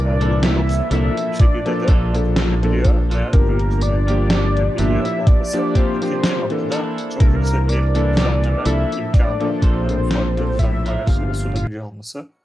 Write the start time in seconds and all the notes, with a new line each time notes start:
Already playing: C2 E3 A#3 D4 A#4 D5
0.20 E3 A#3 D4 E4 A4, closed hi-hat, tambourine
0.43 E5, snare, closed hi-hat, tambourine
0.69 closed hi-hat
0.90 C2 F3 A#3 D4 E4 A4 E5, closed hi-hat, tambourine
1.17 closed hi-hat, tambourine
1.40 D5, kick, closed hi-hat, tambourine
1.65 F3 A#3 D4 A4, closed hi-hat
1.87 A#1 A#3 D4 F4 A4, kick, closed hi-hat, tambourine
2.14 F3 A#3 D4 A4, closed hi-hat, tambourine
2.36 snare, closed hi-hat, tambourine
2.62 F3 A#3 D4 A4, closed hi-hat
2.84 muted clean electric guitar stroke, kick, closed hi-hat, tambourine
3.10 A#3 D4 F4 A4, closed hi-hat, tambourine
3.33 G1 F3 A#3 D4 G4 A#4, kick, closed hi-hat, tambourine
3.59 closed hi-hat
3.81 D5, muted clean electric guitar stroke, tambourine
4.07 F3 A#3 D4 F4 G4, closed hi-hat, tambourine
4.30 snare, closed hi-hat, tambourine
4.57 closed hi-hat
4.77 G1 F3 A#3 D4 F4 G4 E5, closed hi-hat, tambourine
5.05 closed hi-hat, tambourine
5.27 D5, kick, closed hi-hat, tambourine
5.53 F3 A#3 D4 G4, closed hi-hat
5.74 A#3 D4 F4 G4 C5, kick, closed hi-hat, tambourine
6.01 F3 A#3 D4 G4, closed hi-hat, tambourine
6.23 snare, closed hi-hat, tambourine
6.50 E3 A#3 D4 A4, closed hi-hat
6.71 A#3 D4 E4 A4, closed hi-hat, tambourine
6.98 closed hi-hat, tambourine
7.20 C2 E3 A#3 D4 A#4, kick, closed hi-hat, tambourine
7.28 A4
7.36 A#4
7.47 closed hi-hat
7.68 D5, muted clean electric guitar stroke, tambourine
7.95 E3 A#3 D4 E4 A4, closed hi-hat, tambourine
8.17 snare, closed hi-hat, tambourine
8.44 closed hi-hat
8.64 C2 F3 A#3 D4 E4 A4 E5, closed hi-hat, tambourine
8.92 closed hi-hat, tambourine
9.14 D5, kick, closed hi-hat, tambourine
9.40 F3 A#3 D4 A4, closed hi-hat
9.62 A#1 A#3 D4 F4 A4 C5, kick, closed hi-hat, tambourine
9.89 F3 A#3 D4 A4, closed hi-hat, tambourine
10.11 snare, closed hi-hat, tambourine
10.37 F3 A#3 D4 A4, closed hi-hat
10.58 E5, muted clean electric guitar stroke, kick, closed hi-hat, tambourine
10.85 A#3 D4 F4 A#4, closed hi-hat, tambourine
11.06 G1 F3 A#3 D4 G4 F5, kick, closed hi-hat, tambourine
11.34 closed hi-hat
11.55 muted clean electric guitar stroke, tambourine